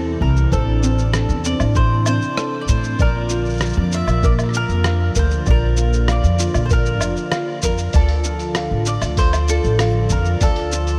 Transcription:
Already playing: upright bass E2, analog synth pad C3 E3 C4 E4, ukulele C4 E4 C5, mandolin A4, synth texture D5
0.21 upright bass C2, ukulele E4, mandolin A#4, kick
0.37 shaker
0.52 upright bass A1, analog synth pad D4, mandolin A4, ukulele C5, kick, shaker
0.83 ukulele C4, shaker
0.99 shaker
1.14 ukulele A4, cross-stick, shaker
1.29 upright bass E2, shaker
1.45 ukulele C4, mandolin D5, shaker
1.60 upright bass A1, low woodblock, shaker
1.75 ukulele E4, mandolin C5, kick, shaker
2.06 ukulele C4, mandolin C5, low woodblock, shaker
2.22 shaker
2.37 ukulele A4, cross-stick, shaker
2.61 mandolin D5
2.68 upright bass A2, ukulele E4, mandolin C5, kick, shaker
2.84 shaker
2.98 upright bass A#1, analog synth pad D3 F3 A#3 F4, mandolin A#4, ukulele D5, kick, shaker
3.29 ukulele F4, shaker
3.45 shaker
3.49 shaker
3.53 shaker
3.57 cross-stick, shaker
3.61 shaker
3.65 shaker
3.69 shaker
3.73 shaker
3.77 upright bass F2
3.92 ukulele F4, mandolin E5, shaker
4.07 upright bass A#1, low woodblock, shaker
4.23 ukulele A#4, mandolin D5, kick, shaker
4.39 cross-stick, low woodblock, shaker
4.44 cross-stick
4.49 cross-stick
4.54 ukulele F4, mandolin A#4, shaker
4.69 upright bass F2, shaker
4.84 ukulele F5, cross-stick, shaker
5.15 upright bass D2, ukulele A#4, mandolin C5, kick, shaker
5.31 shaker
5.46 upright bass A#1, ukulele D5, kick, shaker
5.50 mandolin A#4
5.77 ukulele F4, shaker
5.93 shaker
6.08 mandolin D5, ukulele F5, cross-stick, shaker
6.24 upright bass F2, shaker
6.39 ukulele F4, shaker
6.54 upright bass A#1, low woodblock, shaker
6.66 mandolin C5
6.70 ukulele A#4, mandolin A#4, kick, shaker
6.86 shaker
7.01 upright bass F1, ukulele F4, low woodblock, shaker
7.17 shaker
7.32 ukulele F5, cross-stick, shaker
7.62 upright bass F2, ukulele A#4, mandolin A#4, kick, shaker
7.78 shaker
7.93 upright bass D2, mandolin A4, ukulele D5, kick, open hi-hat, shaker
8.09 open hi-hat
8.24 ukulele F4, shaker
8.39 open hi-hat, shaker
8.55 ukulele F5, cross-stick, open hi-hat, shaker
8.71 upright bass A1
8.86 ukulele F4, mandolin D5, shaker
9.02 upright bass D2, open hi-hat, low woodblock, shaker
9.17 ukulele A4, mandolin C5, kick, open hi-hat, shaker
9.33 cross-stick, open hi-hat, low woodblock, shaker
9.48 ukulele F4, mandolin A4, shaker
9.64 upright bass A1, shaker
9.79 ukulele F5, cross-stick, open hi-hat, shaker
10.10 upright bass F2, mandolin A#4, kick, shaker
10.25 shaker
10.41 upright bass D2, mandolin A4, ukulele D5, kick, open hi-hat, shaker
10.56 open hi-hat
10.72 ukulele F4, shaker
10.87 open hi-hat, shaker

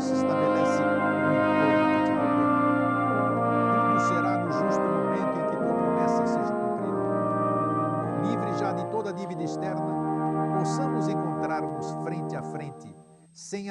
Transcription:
Already playing: tuba G#1, trombone C4, french horn C4, flugelhorn C5, trumpet F5
0.26 trombone D#4
0.63 trombone D4
1.02 trombone C4, french horn D#4
2.16 tuba A#1, french horn D4, flugelhorn D5, trumpet F5
2.93 french horn C4
3.12 french horn G#3
3.31 french horn A#3, trombone D4, flugelhorn D5, trumpet F5
4.45 tuba C2, french horn G3, trombone D#4, flugelhorn C5, trumpet D#5
5.04 flugelhorn A#4
5.22 french horn C4
5.42 french horn G#3
5.61 tuba F2, french horn A#3, trombone F4, flugelhorn G#4, trumpet D#5
6.39 french horn G#3
6.78 tuba A#1, french horn G3, trombone D#4, flugelhorn G4, trumpet D#5
7.60 french horn D#3
8.02 french horn F3, trombone D4, flugelhorn G#4, trumpet D5
9.34 tuba D#2, french horn D#3, trombone D#3, flugelhorn A#3, trumpet G4

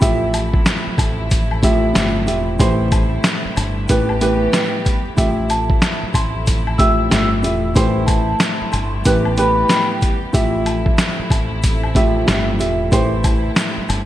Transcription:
0.00 fingered electric bass A1, grand piano A2 F3 G4 E5, string section C3 F3 A3 E4, kick, closed hi-hat, shaker
0.34 closed hi-hat, high woodblock, shaker
0.54 kick
0.66 snare, closed hi-hat, shaker
0.87 muted fingered electric bass stroke
0.98 fingered electric bass A1, kick, closed hi-hat, high woodblock, shaker
1.31 kick, closed hi-hat, shaker
1.51 high woodblock
1.62 grand piano A2 F3 G4 E5, kick, closed hi-hat, shaker
1.93 fingered electric bass G1, grand piano A2 F3 G4 E5, snare, closed hi-hat, shaker
2.26 fingered electric bass E1, grand piano A2 F3 G4 E5, closed hi-hat, shaker
2.59 fingered electric bass A1, grand piano A2 E3 G4 C5, string section G3 E4, kick, closed hi-hat, shaker
2.92 kick, closed hi-hat, high woodblock, shaker
3.24 snare, closed hi-hat, shaker
3.45 muted fingered electric bass stroke
3.57 fingered electric bass G1, closed hi-hat, high woodblock, shaker
3.89 fingered electric bass A1, grand piano A2 E3 G4 B4, string section E3 B3 G4, kick, closed hi-hat, shaker
4.09 high woodblock
4.21 grand piano A2 E3 G4 B4, closed hi-hat, shaker
4.53 snare, closed hi-hat, shaker
4.85 kick, closed hi-hat, shaker
5.16 fingered electric bass A1, grand piano A2 F3 G4 E5, string section C3 F3 A3 E4, kick, closed hi-hat, shaker
5.50 vibraphone A5, closed hi-hat, high woodblock, shaker
5.70 kick
5.82 snare, closed hi-hat, shaker
6.03 muted fingered electric bass stroke
6.14 fingered electric bass A1, vibraphone C6, kick, closed hi-hat, high woodblock, shaker
6.47 kick, closed hi-hat, shaker
6.67 high woodblock
6.78 grand piano A2 F3 G4 E5, vibraphone E6, kick, closed hi-hat, shaker
7.09 fingered electric bass G1, grand piano A2 F3 G4 E5, snare, closed hi-hat, shaker
7.42 fingered electric bass E1, grand piano A2 F3 G4 E5, closed hi-hat, shaker
7.75 fingered electric bass A1, grand piano A2 E3 G4 C5, string section G3 E4, kick, closed hi-hat, shaker
8.06 vibraphone A5, kick, closed hi-hat, high woodblock, shaker
8.40 snare, closed hi-hat, shaker
8.61 muted fingered electric bass stroke
8.72 fingered electric bass G1, vibraphone C6, closed hi-hat, high woodblock, shaker
9.05 fingered electric bass A1, grand piano A2 E3 G4 B4, string section E3 B3 G4, kick, closed hi-hat, shaker
9.25 high woodblock
9.37 grand piano A2 E3 G4 B4, vibraphone B5, closed hi-hat, shaker
9.70 snare, closed hi-hat, shaker
10.02 kick, closed hi-hat, shaker
10.33 fingered electric bass A1, grand piano A2 F3 G4 E5, string section C3 F3 A3 E4, kick, closed hi-hat, shaker
10.66 closed hi-hat, high woodblock, shaker
10.86 kick
10.98 snare, closed hi-hat, shaker
11.19 muted fingered electric bass stroke
11.30 fingered electric bass A1, kick, closed hi-hat, high woodblock, shaker
11.63 kick, closed hi-hat, shaker
11.83 high woodblock
11.95 grand piano A2 F3 G4 E5, kick, closed hi-hat, shaker
12.26 fingered electric bass G1, grand piano A2 F3 G4 E5, snare, closed hi-hat, shaker
12.59 fingered electric bass E1, grand piano A2 F3 G4 E5, closed hi-hat, shaker
12.92 fingered electric bass A1, grand piano A2 E3 G4 C5, string section G3 E4, kick, closed hi-hat, shaker
13.24 kick, closed hi-hat, high woodblock, shaker
13.56 snare, closed hi-hat, shaker
13.77 muted fingered electric bass stroke
13.89 fingered electric bass G1, closed hi-hat, high woodblock, shaker

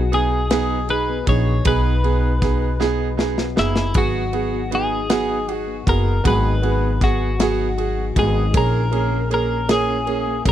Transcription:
Already playing: upright bass B1, steel-string acoustic guitar F#3 B3 D#4 G#4, clean electric guitar F#4
0.12 grand piano B3 D#4 G#4, steel-string acoustic guitar D#4, clean electric guitar G#4, ride
0.32 steel-string acoustic guitar G#4
0.50 steel-string acoustic guitar F#3 G#4, grand piano B3 D#4 G#4, snare, ride
0.70 steel-string acoustic guitar D#4
0.89 grand piano D#4 G#4, steel-string acoustic guitar G#4, clean electric guitar B4, ride
1.10 steel-string acoustic guitar B3
1.26 upright bass A#1, grand piano B3 D#4 G#4, steel-string acoustic guitar D#4, clean electric guitar C#5, kick, ride
1.47 steel-string acoustic guitar G#4
1.65 upright bass B1, steel-string acoustic guitar F#3 G#4, grand piano B3 D#4 G#4, clean electric guitar B4, kick, ride
1.85 steel-string acoustic guitar D#4
2.04 grand piano B3 D#4 G#4, steel-string acoustic guitar G#4, ride
2.23 steel-string acoustic guitar B3
2.42 grand piano B3 D#4 G#4, steel-string acoustic guitar D#4, kick, snare, ride
2.62 steel-string acoustic guitar G#4
2.80 steel-string acoustic guitar F#3 G#4, grand piano B3 D#4 G#4, snare
3.00 steel-string acoustic guitar D#4
3.17 grand piano B3 D#4 G#4, steel-string acoustic guitar G#4, snare
3.37 steel-string acoustic guitar B3, snare
3.56 upright bass F#1, grand piano B3 D#4 G#4, clean electric guitar E4, snare
3.76 steel-string acoustic guitar G#4, snare
3.94 upright bass G#1, steel-string acoustic guitar F#3 G#4, grand piano B3 F#4 G#4, clean electric guitar F#4, kick, ride
4.14 steel-string acoustic guitar D#4
4.33 grand piano B3 F#4 G#4, steel-string acoustic guitar G#4, ride
4.54 steel-string acoustic guitar B3
4.71 grand piano B3 F#4 G#4, steel-string acoustic guitar D#4, clean electric guitar G#4, ride
4.92 steel-string acoustic guitar G#4
5.10 steel-string acoustic guitar F#3 G#4, grand piano B3 F#4 G#4, snare, ride
5.30 steel-string acoustic guitar D#4
5.48 grand piano F#4 G#4, steel-string acoustic guitar G#4, ride
5.55 clean electric guitar F#4
5.67 steel-string acoustic guitar B3
5.86 upright bass F#1, grand piano B3 F#4 G#4, steel-string acoustic guitar D#4, clean electric guitar A#4, kick, ride
6.05 steel-string acoustic guitar G#4
6.24 upright bass G#1, steel-string acoustic guitar F#3 G#4, grand piano B3 F#4 G#4, clean electric guitar B4, kick, ride
6.44 steel-string acoustic guitar D#4
6.62 grand piano B3 F#4 G#4, steel-string acoustic guitar G#4, ride
6.82 steel-string acoustic guitar B3
7.01 grand piano B3 F#4 G#4, steel-string acoustic guitar D#4, clean electric guitar F#4, kick, snare, ride
7.20 steel-string acoustic guitar G#4
7.39 steel-string acoustic guitar F#3 G#4, grand piano B3 F#4 G#4, snare, ride
7.59 steel-string acoustic guitar D#4
7.78 grand piano F#4 G#4, steel-string acoustic guitar G#4, ride
7.97 steel-string acoustic guitar B3
8.16 upright bass G#1, grand piano B3 F#4 G#4, steel-string acoustic guitar D#4, clean electric guitar G#4, kick, ride
8.35 steel-string acoustic guitar G#4
8.54 upright bass A#1, steel-string acoustic guitar E3 G#4, grand piano A#3 C#4 G#4, clean electric guitar A#4, kick, ride
8.73 steel-string acoustic guitar C#4
8.92 grand piano A#3 C#4 G#4, steel-string acoustic guitar G#4, ride
9.12 steel-string acoustic guitar A#3
9.30 grand piano A#3 C#4 G#4, steel-string acoustic guitar C#4, clean electric guitar A#4, ride
9.50 steel-string acoustic guitar G#4
9.69 steel-string acoustic guitar E3 G#4, grand piano A#3 C#4 G#4, clean electric guitar G#4, snare, ride
9.89 steel-string acoustic guitar C#4
10.06 grand piano A#3 C#4 G#4, steel-string acoustic guitar G#4, ride
10.27 steel-string acoustic guitar A#3
10.45 upright bass A#1, grand piano A#3 C#4 G#4, steel-string acoustic guitar C#4, kick, ride

